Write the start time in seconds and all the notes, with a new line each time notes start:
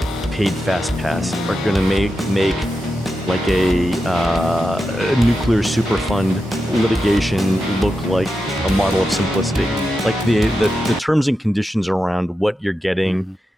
0.02 D#1 D#2 A#2 D#3, kick, open hi-hat
0.23 D#1 D#2 A#2, kick
0.45 D#1 D#2 A#2, snare, open hi-hat
0.67 D#1 D#2 A#2 D#3
0.89 D#1 D#2 A#2, kick, open hi-hat
1.10 B1 D#2 A#2
1.31 A#1 A#2 F3 A#3, snare, open hi-hat
1.53 C#2 C#3 G#3 C#4
1.75 D#1 D#2 A#2 D#3, kick, open hi-hat
1.96 D#1 D#2 A#2, kick
2.18 D#1 D#2 A#2, snare, open hi-hat
2.40 D#1 D#2 A#2 D#3
2.51 kick
2.62 D#1 D#2 A#2, kick, open hi-hat
2.83 D#1 D#2 A#2
3.05 D#1 D#2 A#2, snare, open hi-hat
3.27 D#1 D#2 A#2 D#3
3.48 D#1 D#2 A#2 D#3, kick, open hi-hat
3.70 D#1 D#2 A#2, kick
3.92 D#1 D#2 A#2, snare, open hi-hat
4.14 D#1 D#2 A#2 D#3
4.25 kick
4.35 D#1 D#2 A#2, kick, open hi-hat
4.57 D#1 D#2 A#2
4.78 F#1 D#2 A#2, snare, open hi-hat
5.00 G#1 G#2 D#3 G#3
5.21 D#1 D#2 A#2 D#3, kick, open hi-hat
5.43 D#1 D#2 A#2, kick
5.64 D#1 D#2 A#2, snare, open hi-hat
5.85 D#1 D#2 A#2 D#3
5.97 kick
6.07 D#1 D#2 A#2, kick, open hi-hat
6.30 D#1 D#2 A#2
6.51 D#1 D#2 A#2, snare, open hi-hat
6.74 D#1 D#2 A#2 D#3, snare
6.95 D#1 D#2 A#2 D#3, kick, open hi-hat
7.07 snare
7.17 D#1 D#2 A#2, kick
7.38 D#1 D#2 A#2, snare, open hi-hat
7.61 D#1 D#2 A#2 D#3
7.81 D#1 D#2 A#2, kick, open hi-hat
8.04 G#1 D#2 A#2
8.25 A#1 A#2 F3 A#3, snare, open hi-hat
8.48 C#2 C#3 G#3 C#4, snare
8.58 floor tom
8.68 D#1 D#2 A#2 D#3, kick, crash
8.91 ride
9.12 F#1 F#2 C#3 F#3, snare, ride
9.34 D#1 D#2 A#2, ride
9.55 C#2 C#3 G#3 C#4, kick, ride
9.77 ride
9.98 B1 B2 F#3 B3, snare, ride
10.20 D#1 D#2 A#2, ride
10.42 D#1 D#2 A#2 D#3, kick, ride
10.64 ride
10.84 F1 F2 C3 F3, snare, ride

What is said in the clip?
paid fast pass mm. are going to make make like a, uh, a nuclear super fund litigation look like a model of simplicity. Mm-hmm. Like the, the the terms and conditions around what you're getting mm-hmm.